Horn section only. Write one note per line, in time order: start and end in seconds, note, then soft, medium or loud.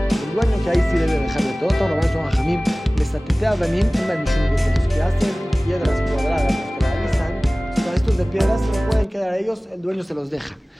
1.70 1.91 E3 loud
1.70 1.91 C4 loud
1.70 1.91 G4 loud
4.25 4.46 G3 loud
4.25 4.46 F4 loud
4.25 4.46 C5 loud
6.81 7.25 G3 loud
6.81 7.25 F4 loud
6.81 7.25 C5 loud